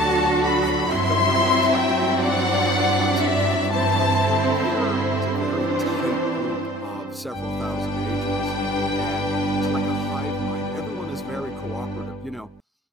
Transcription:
Already playing: D2 F#3 D4 F#4 A4 A5
0.45 B5
0.87 G2 C4 E4 E5 C6
1.75 G5
2.18 D4 D5 F#5
3.20 E5
3.73 E3 C4 E4 C5 A5
4.27 D3
4.84 D3
5.39 E3 C4 D4 C5
7.32 G1 G2 G3 D4 B4 G5

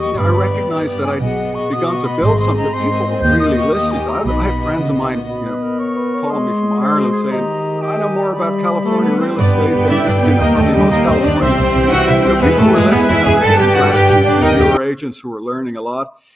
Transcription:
Already playing: D#2 G4
0.00 A#3 G4 D#5 C#6
0.16 G1 G2 B3 G4 B4 D5 B5
0.33 B3 D5
0.37 G4
0.52 B3 G4 D5
0.68 G2 B3 G4 D5
0.86 B3 G4 D5
1.03 B3 G4 D5 G#5
1.20 B1 B2 B3 F#4 D#5 F#5
1.24 G#4
1.36 B3 D#5
1.41 F#4
1.53 B3 F#4 D#5 C#6
1.70 B2 B3 D#5 D#6
1.74 F#4
1.87 B3 D#5 C#6
1.91 F#4
2.04 B3 F#4 D#5 B5
2.21 G#1 G#2 C4 G#4 D#5 C6
2.25 G#4
2.38 C4 G#4 D#5 C6
2.55 C4 G#4 D#5 A#5
2.73 G#2 C4 G#4 D#5 C6
2.89 C4 G#4 A#4 D#5
3.06 C4 G#4 C5 D#5
3.22 D#2 A#3 G4 D#5 G6
3.27 A#4
3.39 A#3 G4 D#5 D#6
3.56 A#3 G4 D#5 C#6
3.73 D#2 A#3 G4 D#5 D#6
3.90 A#3 G4 D#5 G#5
4.08 A#3 G4 D#5 A#5
4.25 B1 B2 B3 D#4 F#4 D#5 B5
4.42 B3 F#4 D#5
4.60 B3 F#4 D#5
4.76 C#3 B3 F#4 D#5
4.93 B2 B3 F#4 D#5
5.11 A#2 B3 F#4 D#5
5.27 B3 F#4 D#5 B5
5.45 B4
5.62 A#4
5.79 C#5 C#6
5.97 B4
6.14 C#5
6.30 G#3 G#4 D#5 C6
6.80 G#4 C5 C6
6.97 F#4
7.13 G#4
7.29 D#3 G4 D#5 A#5
7.81 G4 D#5 G5
7.99 G#5
8.16 A#5
8.33 G3 G4 D5 B5
8.85 A3 A4
9.02 B3 B4
9.19 C4 C5
9.37 G2 D3 G3 B3 B4 D5 G5
9.55 G2 B4
9.72 G2 G4
9.88 G2 E4 D5 E5
10.04 G2 D4 B4 D5
10.22 G2 B3 G4 B4
10.38 D#2 D#3 G3 A#3 G4 A#4 D#5
10.56 D#2 A3 A4 A#4
10.73 D#2 G3 G4
10.89 D#2 D#3 G3 A#3 G4 A#4 D#5
11.07 D#2 C4 A#4 C5
11.17 D5
11.23 D#2 D4 G4 D5
11.40 C2 E3 G3 C4 C5 E5 G5
11.58 C2 C5
11.74 C2 G4
11.90 C2 F#4 E5 F#5
12.07 C2 E4 C5 E5
12.23 C2 C4 G4 C5
12.39 E2 E3 G#3 B3 G#4 B4 E5 G#5
12.57 E2 A3 E4 A4
12.74 E2 G#3 B3 G#4
12.91 E2 E3 G#3 B3 G#4 B4
13.08 E2 E4 E5
13.24 E2 B3 G#4 G#5
13.41 G2 D3 G3 G4 A4 B4 D5 G5 A5
13.57 G2 G4 G5
13.74 G2 D4 F#4 F#5
13.91 G2 D3 G3 G4 B4 G5
14.08 G2 G4 G5
14.24 G2 D4 D5
14.41 D#2 D#3 G3 D#4 A#4 D#5 G5
14.58 D#2 G4 G5
14.74 D#2 D#5

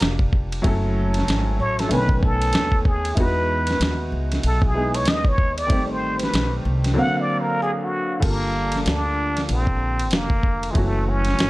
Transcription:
Already playing: G3 A#3 D4 F4 G4
0.00 F1, snare, hi-hat pedal, ride
0.19 kick
0.33 kick
0.52 ride
0.62 F#1 F#3 A3 C#4, kick, ride
0.66 E4 A4
1.14 snare, ride
1.28 G#1, snare, hi-hat pedal, ride
1.59 A1 C#5
1.79 A4, snare, ride
1.88 B1 D3 A3 B3, ride
1.92 D#3 C#4 B4 G#5
2.09 kick
2.23 A4, kick
2.42 ride
2.53 snare, hi-hat pedal, ride
2.72 kick
2.85 G#4, kick
3.05 ride
3.15 E2 G#3 B3 D#4 E4, kick, ride
3.19 F#4 B4
3.67 snare, ride
3.80 D#2, snare, hi-hat pedal, ride
4.12 C#2
4.32 snare, ride
4.43 B1 A4, ride
4.62 G#4, kick
4.74 G#3 B3 D#4 E4 G#4
4.94 C#5, ride
5.05 D#2 D#5, snare, hi-hat pedal, ride
5.25 C#5, kick
5.38 kick
5.58 D5, ride
5.67 A1 D#3 G3 A3, kick, ride
5.71 C4 G4
5.91 C5
6.19 B4, snare, ride
6.34 B1, snare, hi-hat pedal, ride
6.65 C2
6.84 snare, ride
6.94 D3 F#3 A#3 C4
6.99 F5 F#5
7.21 D5
7.41 A#4
7.63 G#4
7.83 F#4
8.20 G1 D3 G3 A4, kick, crash, ride
8.24 A#3 F4
8.72 snare, ride
8.86 D2 D4, snare, hi-hat pedal, ride
9.37 snare, ride
9.49 A#1 C4, ride
9.67 kick
9.99 ride
10.11 F1 A#3, snare, hi-hat pedal, ride
10.30 kick
10.43 kick
10.63 ride
10.71 E3 F#3 G#3
10.75 F#1 A3 C#4 F#4, kick, ride
11.09 C#4
11.25 snare, ride
11.39 G#1, snare, hi-hat pedal, ride

